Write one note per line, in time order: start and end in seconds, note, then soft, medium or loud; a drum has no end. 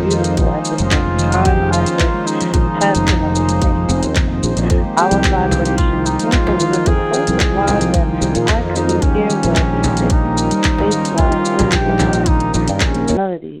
0.00 0.34 F2 medium
0.00 0.33 F3 medium
0.00 9.02 G#3 medium
0.00 0.34 A#3 medium
0.00 0.35 D#4 medium
0.00 9.02 D#4 medium
0.00 2.11 F4 medium
0.00 0.35 A#4 medium
0.00 10.62 C5 medium
0.10 0.37 D#3 medium
0.10 shaker medium
0.24 closed hi-hat soft
0.24 shaker soft
0.36 0.49 A#1 loud
0.36 0.75 F3 medium
0.36 0.75 A#3 medium
0.36 0.75 D#4 medium
0.36 0.76 G#4 medium
0.36 kick loud
0.36 closed hi-hat soft
0.36 shaker soft
0.51 0.64 F3 medium
0.51 4.70 C#4 medium
0.65 shaker medium
0.77 1.83 F1 medium
0.77 1.83 F3 medium
0.77 0.86 G#3 medium
0.77 1.84 A#3 medium
0.77 1.84 D#4 medium
0.77 1.85 G#4 medium
0.77 closed hi-hat soft
0.77 shaker soft
0.91 1.47 F4 loud
0.91 kick loud
0.91 clap loud
0.91 closed hi-hat medium
0.91 shaker soft
1.05 1.17 F3 medium
1.18 1.27 D#3 loud
1.18 shaker medium
1.32 1.44 F3 medium
1.32 closed hi-hat soft
1.32 shaker soft
1.45 1.85 D#3 medium
1.45 1.71 G4 loud
1.45 kick loud
1.45 closed hi-hat medium
1.45 shaker soft
1.72 2.27 F4 loud
1.72 shaker medium
1.84 2.49 F3 medium
1.84 1.99 F3 medium
1.84 2.50 A#3 medium
1.84 2.51 D#4 medium
1.84 closed hi-hat soft
1.84 shaker medium
1.89 2.52 C5 medium
1.99 kick loud
1.99 clap loud
1.99 closed hi-hat medium
1.99 shaker soft
2.14 2.21 G#3 medium
2.26 2.52 D#4 loud
2.26 shaker medium
2.41 2.52 F3 loud
2.41 closed hi-hat soft
2.41 shaker soft
2.52 2.65 A#1 medium
2.52 2.62 D#3 loud
2.52 2.91 F3 medium
2.52 2.91 A#3 medium
2.52 4.11 D#4 loud
2.52 2.91 D#4 medium
2.52 2.92 G#4 medium
2.52 kick loud
2.52 closed hi-hat medium
2.52 shaker soft
2.67 2.79 F3 medium
2.81 3.20 D#3 medium
2.81 shaker medium
2.92 3.88 F1 medium
2.92 3.99 F3 medium
2.92 4.00 A#3 medium
2.92 4.00 D#4 medium
2.92 closed hi-hat soft
2.92 shaker soft
2.97 4.01 G#4 medium
3.08 kick loud
3.08 clap loud
3.08 closed hi-hat medium
3.08 shaker soft
3.22 3.34 F3 medium
3.35 shaker medium
3.49 3.56 G#3 medium
3.49 closed hi-hat soft
3.49 shaker soft
3.62 kick loud
3.62 closed hi-hat soft
3.62 shaker soft
3.76 3.88 F3 loud
3.89 4.00 F1 loud
3.89 3.97 C4 loud
3.89 shaker medium
4.03 4.14 D#2 loud
4.03 4.15 A#3 medium
4.03 closed hi-hat soft
4.03 shaker soft
4.16 4.38 F1 medium
4.16 4.29 D#3 medium
4.16 kick loud
4.16 clap loud
4.16 closed hi-hat medium
4.16 shaker soft
4.43 4.54 A#1 medium
4.43 shaker medium
4.56 4.67 A#1 medium
4.56 4.64 A#3 medium
4.56 closed hi-hat soft
4.56 shaker soft
4.69 4.82 F2 loud
4.69 5.07 F3 medium
4.69 5.07 A#3 medium
4.69 5.08 D#4 medium
4.69 5.08 G4 medium
4.69 kick loud
4.69 closed hi-hat soft
4.69 shaker soft
4.84 4.91 G#3 medium
4.84 10.42 F4 medium
4.97 5.74 G4 loud
4.97 shaker medium
5.09 6.15 C2 medium
5.09 6.15 F3 medium
5.09 5.23 F3 loud
5.09 6.16 A#3 medium
5.09 6.16 D#4 medium
5.09 closed hi-hat soft
5.09 shaker soft
5.13 6.17 G4 medium
5.24 5.32 D#3 loud
5.24 kick loud
5.24 clap loud
5.24 closed hi-hat medium
5.24 shaker soft
5.38 5.50 F3 medium
5.51 5.91 D#3 medium
5.51 frame drum medium
5.51 shaker medium
5.65 closed hi-hat soft
5.65 shaker soft
5.77 6.07 F4 loud
5.77 kick loud
5.77 closed hi-hat medium
5.77 shaker soft
5.92 6.04 F3 medium
6.05 6.34 D#4 medium
6.05 shaker medium
6.18 6.82 F3 medium
6.18 6.27 G#3 medium
6.18 6.83 A#3 medium
6.18 6.83 D#4 medium
6.18 6.84 A#4 medium
6.18 closed hi-hat soft
6.18 shaker soft
6.32 6.89 F4 loud
6.32 kick loud
6.32 clap loud
6.32 closed hi-hat medium
6.32 shaker soft
6.46 6.58 F3 loud
6.46 frame drum loud
6.59 6.67 D#3 loud
6.59 shaker medium
6.73 6.85 F3 medium
6.73 closed hi-hat soft
6.73 shaker soft
6.85 6.98 F2 loud
6.85 7.26 D#3 medium
6.85 7.23 F3 medium
6.85 7.24 A#3 medium
6.85 7.24 D#4 medium
6.85 7.40 G#4 loud
6.85 7.24 G5 medium
6.85 kick loud
6.85 closed hi-hat medium
6.85 shaker soft
7.14 shaker medium
7.25 8.21 C2 medium
7.25 8.31 F3 medium
7.25 7.40 F3 medium
7.25 8.32 A#3 medium
7.25 8.33 D#4 medium
7.25 closed hi-hat soft
7.25 shaker soft
7.29 8.33 G5 medium
7.40 7.90 G#4 medium
7.40 kick loud
7.40 clap loud
7.40 closed hi-hat medium
7.40 shaker soft
7.54 7.62 G#3 medium
7.68 frame drum medium
7.68 shaker medium
7.81 7.93 F3 loud
7.81 closed hi-hat soft
7.81 shaker soft
7.94 8.02 D#3 loud
7.94 kick loud
7.94 closed hi-hat medium
7.94 shaker soft
8.09 8.20 F3 medium
8.21 8.33 C2 loud
8.21 8.61 D#3 medium
8.21 shaker medium
8.33 8.46 A#2 loud
8.33 8.98 F3 medium
8.33 8.99 A#3 medium
8.33 8.99 D#4 medium
8.33 9.00 A#4 medium
8.33 closed hi-hat soft
8.33 shaker soft
8.48 8.99 F2 medium
8.48 kick loud
8.48 clap loud
8.48 closed hi-hat medium
8.48 shaker soft
8.62 8.75 F3 medium
8.69 8.77 F4 medium
8.76 9.05 D#4 medium
8.76 shaker medium
8.89 8.97 G#3 medium
8.89 closed hi-hat soft
8.89 shaker soft
9.01 9.14 D#2 loud
9.01 9.39 F3 medium
9.01 13.17 G3 medium
9.01 9.40 A#3 medium
9.01 10.10 C#4 loud
9.01 9.40 D#4 medium
9.01 9.40 G4 medium
9.01 kick loud
9.01 closed hi-hat medium
9.01 shaker soft
9.16 9.28 G3 loud
9.16 13.17 D#4 medium
9.26 9.37 D#3 loud
9.26 13.17 C#4 medium
9.30 shaker medium
9.40 10.48 A#1 loud
9.40 10.48 F3 medium
9.40 9.55 G3 medium
9.40 10.48 A#3 medium
9.40 13.17 A#4 medium
9.40 closed hi-hat soft
9.44 10.49 D#4 medium
9.44 10.50 G4 medium
9.44 shaker soft
9.56 9.96 D#3 medium
9.56 kick loud
9.56 clap loud
9.56 closed hi-hat medium
9.56 shaker soft
9.84 frame drum medium
9.84 shaker medium
9.97 10.10 G3 medium
9.97 closed hi-hat soft
9.97 shaker soft
10.10 11.20 D#4 loud
10.10 kick loud
10.10 closed hi-hat medium
10.10 shaker soft
10.25 10.32 A#3 medium
10.37 shaker medium
10.50 11.15 F3 medium
10.50 10.63 G3 loud
10.50 11.15 A#3 medium
10.50 11.16 D#4 medium
10.50 11.17 C5 medium
10.50 closed hi-hat soft
10.50 shaker soft
10.64 10.73 D#3 loud
10.64 kick loud
10.64 clap loud
10.64 closed hi-hat medium
10.64 shaker soft
10.78 10.90 G3 medium
10.78 frame drum medium
10.91 11.31 D#3 medium
10.91 shaker medium
11.05 closed hi-hat soft
11.05 shaker soft
11.18 11.30 D#2 loud
11.18 11.56 F3 medium
11.18 11.56 A#3 medium
11.18 11.57 D#4 medium
11.18 11.73 F4 loud
11.18 11.57 G4 medium
11.18 kick loud
11.18 closed hi-hat medium
11.18 shaker soft
11.32 11.45 G3 medium
11.32 closed hi-hat soft
11.45 shaker medium
11.58 12.53 A#1 medium
11.58 12.64 F3 medium
11.58 12.65 A#3 medium
11.58 11.67 A#3 medium
11.58 12.66 D#4 medium
11.58 12.66 G4 medium
11.58 closed hi-hat soft
11.58 frame drum medium
11.58 shaker soft
11.72 12.29 G4 loud
11.72 kick loud
11.72 clap loud
11.72 closed hi-hat medium
11.72 shaker soft
11.87 11.98 G3 loud
11.99 12.08 D#3 medium
11.99 clap soft
11.99 frame drum loud
11.99 shaker medium
12.13 12.25 G3 medium
12.13 closed hi-hat soft
12.13 shaker soft
12.26 12.39 D#3 medium
12.26 12.54 D#4 loud
12.26 kick loud
12.26 closed hi-hat medium
12.26 shaker soft
12.40 closed hi-hat soft
12.54 12.65 A#1 loud
12.54 12.66 D#4 loud
12.54 shaker medium
12.68 12.79 G2 loud
12.68 12.79 D#4 medium
12.68 closed hi-hat soft
12.68 shaker soft
12.80 13.03 A#1 medium
12.80 13.17 C#4 medium
12.80 kick loud
12.80 clap loud
12.80 closed hi-hat medium
12.80 shaker soft
12.94 13.06 A#3 loud
12.94 closed hi-hat soft
13.08 13.17 D#2 loud
13.08 shaker medium